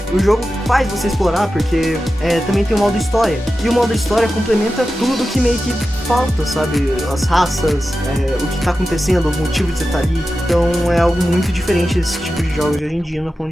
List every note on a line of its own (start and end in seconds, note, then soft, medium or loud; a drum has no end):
0.00 1.58 G3 medium
0.00 4.37 B3 medium
0.00 1.58 D4 medium
0.00 1.58 B4 medium
0.00 0.42 D5 loud
0.00 riser medium
0.07 0.40 G1 medium
0.07 0.40 G3 medium
0.07 0.40 D4 medium
0.07 0.40 F#4 medium
0.07 0.40 B4 medium
0.07 0.40 F#5 loud
0.07 0.40 F#6 loud
0.07 closed hi-hat soft
0.19 kick loud
0.19 snare medium
0.19 closed hi-hat medium
0.31 closed hi-hat soft
0.42 0.75 G1 loud
0.42 0.71 G3 loud
0.42 0.71 D4 medium
0.42 0.71 F#4 medium
0.42 0.71 B4 medium
0.42 0.71 G5 loud
0.42 0.64 A5 loud
0.42 0.71 G6 loud
0.42 open hi-hat loud
0.54 closed hi-hat soft
0.66 1.03 G5 loud
0.66 kick loud
0.66 snare medium
0.66 closed hi-hat medium
0.78 1.22 G1 loud
0.78 1.22 G3 loud
0.78 1.22 D4 medium
0.78 1.22 F#4 medium
0.78 1.22 B4 medium
0.78 1.22 F#5 loud
0.78 1.22 F#6 loud
0.78 closed hi-hat soft
0.89 open hi-hat loud
1.01 1.38 A5 loud
1.01 closed hi-hat soft
1.13 kick loud
1.13 snare medium
1.13 closed hi-hat medium
1.24 1.57 G2 medium
1.24 1.42 G3 medium
1.24 1.43 D4 medium
1.24 1.43 F#4 medium
1.24 1.43 B4 medium
1.24 1.43 F#5 loud
1.24 1.42 F#6 loud
1.24 closed hi-hat soft
1.36 1.59 G5 loud
1.36 open hi-hat loud
1.60 1.93 B1 medium
1.60 1.88 B3 loud
1.60 1.88 D4 medium
1.60 3.46 D4 medium
1.60 1.88 F#4 medium
1.60 2.26 B4 loud
1.60 1.88 C#5 loud
1.60 3.45 C#5 medium
1.60 1.88 F#5 loud
1.60 1.88 F#6 loud
1.60 kick loud
1.60 snare medium
1.60 closed hi-hat medium
1.71 closed hi-hat soft
1.83 snare medium
1.83 open hi-hat loud
1.95 2.28 B1 medium
1.95 2.27 B3 medium
1.95 2.27 D4 medium
1.95 2.27 F#4 medium
1.95 2.27 C#5 medium
1.95 2.27 F#5 loud
1.95 2.27 F#6 loud
1.95 closed hi-hat soft
2.07 kick loud
2.07 snare medium
2.07 closed hi-hat medium
2.18 closed hi-hat soft
2.30 2.63 B1 loud
2.30 2.59 B3 loud
2.30 2.59 D4 medium
2.30 2.59 F#4 medium
2.30 2.59 C#5 medium
2.30 2.55 F#5 loud
2.30 2.59 A5 loud
2.30 2.59 A6 loud
2.30 snare medium
2.30 open hi-hat loud
2.42 closed hi-hat soft
2.54 2.88 E5 loud
2.54 kick loud
2.54 snare medium
2.54 closed hi-hat medium
2.65 3.10 B1 loud
2.65 3.09 B3 medium
2.65 3.09 D4 medium
2.65 3.09 F#4 medium
2.65 3.09 C#5 medium
2.65 3.09 F#5 loud
2.65 3.09 F#6 loud
2.65 closed hi-hat soft
2.77 snare medium
2.77 open hi-hat loud
2.89 3.25 F#5 loud
2.89 closed hi-hat soft
3.00 kick loud
3.00 snare medium
3.00 closed hi-hat medium
3.12 3.45 B1 loud
3.12 3.30 B3 medium
3.12 3.30 D4 medium
3.12 3.30 F#4 medium
3.12 3.30 C#5 medium
3.12 3.30 F#5 loud
3.12 3.30 F#6 medium
3.12 closed hi-hat soft
3.24 3.49 D5 loud
3.24 snare medium
3.24 open hi-hat loud
3.47 3.76 G3 loud
3.47 4.40 G3 medium
3.47 3.76 E4 medium
3.47 4.40 E4 medium
3.47 3.76 F#4 medium
3.47 3.76 B4 medium
3.47 4.40 B4 medium
3.47 4.19 E5 loud
3.47 3.76 F#5 loud
3.47 3.76 F#6 loud
3.47 kick loud
3.47 snare medium
3.47 closed hi-hat medium
3.59 snare medium
3.59 closed hi-hat soft
3.71 snare medium
3.71 open hi-hat loud
3.82 4.15 E2 loud
3.82 4.15 G3 medium
3.82 4.15 E4 medium
3.82 4.15 F#4 medium
3.82 4.15 B4 medium
3.82 4.15 F#5 loud
3.82 4.15 F#6 loud
3.82 snare medium
3.82 closed hi-hat soft
3.94 kick loud
3.94 snare loud
3.94 closed hi-hat medium
4.06 snare medium
4.06 closed hi-hat soft
4.17 4.41 E2 loud
4.17 4.46 G3 loud
4.17 4.46 E4 medium
4.17 4.46 F#4 medium
4.17 4.46 B4 medium
4.17 4.46 G5 loud
4.17 4.41 A5 loud
4.17 4.41 G6 loud
4.17 snare loud
4.17 open hi-hat loud
4.29 snare medium
4.29 closed hi-hat soft
4.41 reverse cymbal medium
4.53 4.86 G3 loud
4.53 4.86 E4 medium
4.53 4.86 F#4 medium
4.53 4.86 B4 medium
4.53 4.86 F#5 loud
4.88 5.32 G3 loud
4.88 5.32 E4 medium
4.88 5.32 F#4 medium
4.88 5.32 B4 medium
4.88 5.32 G5 loud
4.88 snare medium
5.04 snare medium
5.19 snare medium
5.35 5.68 D2 medium
5.35 7.20 F#3 medium
5.35 5.63 A3 loud
5.35 7.20 A3 medium
5.35 5.63 D4 medium
5.35 10.93 D4 medium
5.35 5.63 F#4 medium
5.35 7.20 A4 medium
5.35 5.63 D5 medium
5.35 7.21 D5 medium
5.35 5.63 F#5 loud
5.35 5.63 F#6 loud
5.35 kick loud
5.35 closed hi-hat loud
5.35 crash loud
5.35 downlifter medium
5.35 shaker soft
5.47 closed hi-hat soft
5.58 open hi-hat loud
5.58 shaker medium
5.70 6.03 D2 loud
5.70 6.02 A3 medium
5.70 6.02 D4 medium
5.70 6.02 F#4 medium
5.70 6.02 D5 medium
5.70 6.02 F#5 loud
5.70 6.02 F#6 loud
5.70 closed hi-hat soft
5.70 shaker soft
5.82 kick loud
5.82 clap loud
5.82 closed hi-hat loud
5.82 shaker soft
5.94 closed hi-hat soft
6.05 6.38 D2 loud
6.05 6.34 A3 loud
6.05 6.34 D4 medium
6.05 6.34 F#4 medium
6.05 6.34 D5 medium
6.05 6.34 A5 loud
6.05 6.34 A6 loud
6.05 open hi-hat loud
6.05 shaker medium
6.17 closed hi-hat soft
6.17 shaker soft
6.29 kick loud
6.29 closed hi-hat medium
6.29 shaker soft
6.40 6.85 D2 loud
6.40 6.84 A3 loud
6.40 6.84 D4 medium
6.40 6.84 F#4 medium
6.40 6.84 D5 medium
6.40 6.84 F#5 loud
6.40 6.84 F#6 loud
6.40 closed hi-hat soft
6.52 open hi-hat loud
6.52 shaker medium
6.64 closed hi-hat soft
6.64 shaker soft
6.75 kick loud
6.75 clap loud
6.75 closed hi-hat loud
6.75 shaker soft
6.87 7.20 D2 medium
6.87 7.05 A3 loud
6.87 7.05 D4 medium
6.87 7.05 F#4 medium
6.87 7.05 D5 medium
6.87 7.05 F#5 loud
6.87 7.05 F#6 medium
6.87 closed hi-hat soft
6.99 open hi-hat loud
6.99 shaker medium
7.11 closed hi-hat soft
7.11 shaker soft
7.22 7.55 G1 medium
7.22 9.08 G3 medium
7.22 7.51 G3 loud
7.22 12.79 B3 medium
7.22 7.51 D4 medium
7.22 12.79 F#4 medium
7.22 7.51 F#4 medium
7.22 9.08 B4 medium
7.22 7.51 B4 medium
7.22 7.51 F#5 loud
7.22 7.51 F#6 loud
7.22 kick loud
7.22 closed hi-hat medium
7.22 shaker soft
7.34 closed hi-hat soft
7.46 open hi-hat loud
7.46 shaker medium
7.57 7.90 G1 medium
7.57 7.90 G3 medium
7.57 7.90 D4 medium
7.57 7.90 F#4 medium
7.57 7.90 B4 medium
7.57 7.90 F#5 loud
7.57 7.90 F#6 loud
7.57 closed hi-hat soft
7.57 shaker soft
7.69 kick loud
7.69 clap loud
7.69 closed hi-hat loud
7.69 shaker soft
7.81 closed hi-hat soft
7.93 8.25 G1 loud
7.93 8.21 G3 medium
7.93 8.21 D4 medium
7.93 8.21 F#4 medium
7.93 8.21 B4 medium
7.93 8.21 G5 loud
7.93 8.21 G6 loud
7.93 open hi-hat loud
7.93 shaker medium
8.04 closed hi-hat soft
8.04 shaker soft
8.16 kick loud
8.16 closed hi-hat medium
8.16 shaker soft
8.28 8.72 G1 loud
8.28 8.72 G3 medium
8.28 8.72 D4 medium
8.28 8.72 F#4 medium
8.28 8.72 B4 medium
8.28 8.72 F#5 loud
8.28 8.72 F#6 loud
8.28 closed hi-hat soft
8.40 open hi-hat loud
8.40 shaker medium
8.51 closed hi-hat soft
8.51 shaker soft
8.63 kick loud
8.63 clap loud
8.63 closed hi-hat medium
8.63 shaker soft
8.75 9.07 G1 medium
8.75 8.92 G3 medium
8.75 8.93 D4 medium
8.75 8.92 F#4 medium
8.75 8.92 B4 medium
8.75 8.92 F#5 loud
8.75 8.92 F#6 loud
8.75 closed hi-hat soft
8.86 open hi-hat loud
8.86 shaker medium
8.98 closed hi-hat soft
8.98 shaker soft
9.10 9.43 B1 medium
9.10 9.38 B3 loud
9.10 9.38 D4 medium
9.10 9.38 F#4 medium
9.10 9.38 C#5 loud
9.10 10.95 C#5 medium
9.10 9.38 F#5 loud
9.10 9.38 F#6 loud
9.10 kick loud
9.10 closed hi-hat loud
9.10 shaker soft
9.21 closed hi-hat soft
9.33 open hi-hat loud
9.33 shaker medium
9.45 9.78 B1 loud
9.45 9.77 B3 medium
9.45 9.77 D4 medium
9.45 9.77 F#4 medium
9.45 9.77 C#5 medium
9.45 9.77 F#5 loud
9.45 9.77 F#6 loud
9.45 closed hi-hat soft
9.45 shaker soft
9.57 kick loud
9.57 clap loud
9.57 closed hi-hat medium
9.57 shaker soft
9.68 closed hi-hat soft
9.80 10.13 B1 loud
9.80 10.09 B3 loud
9.80 10.09 D4 medium
9.80 10.09 F#4 medium
9.80 10.09 C#5 medium
9.80 10.09 A5 loud
9.80 10.09 A6 loud
9.80 open hi-hat loud
9.80 shaker medium
9.92 closed hi-hat soft
9.92 shaker soft
10.04 kick loud
10.04 closed hi-hat medium
10.04 shaker soft
10.15 10.60 B1 medium
10.15 10.59 B3 medium
10.15 10.59 D4 medium
10.15 10.59 F#4 medium
10.15 10.59 C#5 medium
10.15 10.59 F#5 loud
10.15 10.59 F#6 loud
10.15 closed hi-hat soft
10.27 open hi-hat loud
10.27 shaker medium
10.39 closed hi-hat soft
10.39 shaker soft
10.50 kick loud
10.50 clap loud
10.50 closed hi-hat medium
10.50 shaker soft
10.62 10.95 B1 medium
10.62 10.80 B3 loud
10.62 10.80 D4 medium
10.62 10.80 F#4 medium
10.62 10.80 C#5 medium
10.62 10.80 F#5 loud
10.62 10.80 F#6 loud
10.62 closed hi-hat soft
10.74 open hi-hat loud
10.74 shaker medium
10.86 closed hi-hat soft
10.86 shaker soft
10.97 11.26 G3 loud
10.97 12.79 G3 medium
10.97 11.26 E4 medium
10.97 12.79 E4 medium
10.97 11.26 F#4 medium
10.97 11.26 B4 medium
10.97 12.79 B4 medium
10.97 11.26 F#5 loud
10.97 11.26 F#6 loud
10.97 kick loud
10.97 closed hi-hat medium
10.97 shaker soft
11.09 closed hi-hat soft
11.21 open hi-hat loud
11.21 shaker medium
11.32 11.65 E2 loud
11.32 11.65 G3 medium
11.32 11.65 E4 medium
11.32 11.65 F#4 medium
11.32 11.65 B4 medium
11.32 11.65 F#5 loud
11.32 11.65 F#6 loud
11.32 closed hi-hat soft
11.32 shaker soft
11.44 kick loud
11.44 clap loud
11.44 closed hi-hat medium
11.44 shaker soft
11.56 closed hi-hat soft
11.67 12.00 E2 loud
11.67 11.96 G3 loud
11.67 11.96 E4 medium
11.67 11.96 F#4 medium
11.67 11.96 B4 medium
11.67 11.96 G5 loud
11.67 11.96 G6 loud
11.67 open hi-hat loud
11.67 shaker medium
11.79 closed hi-hat soft
11.79 shaker soft
11.91 kick loud
11.91 closed hi-hat medium
11.91 shaker soft
12.03 12.47 E2 loud
12.03 12.47 G3 loud
12.03 12.47 E4 medium
12.03 12.47 F#4 medium
12.03 12.47 B4 medium
12.03 12.47 F#5 loud
12.03 12.47 F#6 loud
12.03 closed hi-hat soft
12.14 clap medium
12.14 open hi-hat loud
12.14 shaker medium
12.26 closed hi-hat soft
12.26 shaker soft
12.38 kick loud
12.38 clap loud
12.38 open hi-hat medium
12.38 shaker soft
12.50 12.79 E2 loud
12.50 12.67 G3 medium
12.50 12.67 E4 medium
12.50 12.67 F#4 medium
12.50 12.67 B4 medium
12.50 12.67 F#5 loud
12.50 12.67 F#6 loud
12.50 closed hi-hat soft
12.61 open hi-hat loud
12.61 shaker medium
12.73 closed hi-hat soft
12.73 shaker soft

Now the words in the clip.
O jogo faz você explorar porque é, também tem o modo história. E o modo história complementa tudo que meio que falta, sabe? As raças, é, o que tá acontecendo, o motivo de você estar tá ali. Então é algo muito diferente esse tipo de jogos de hoje em dia, no ponto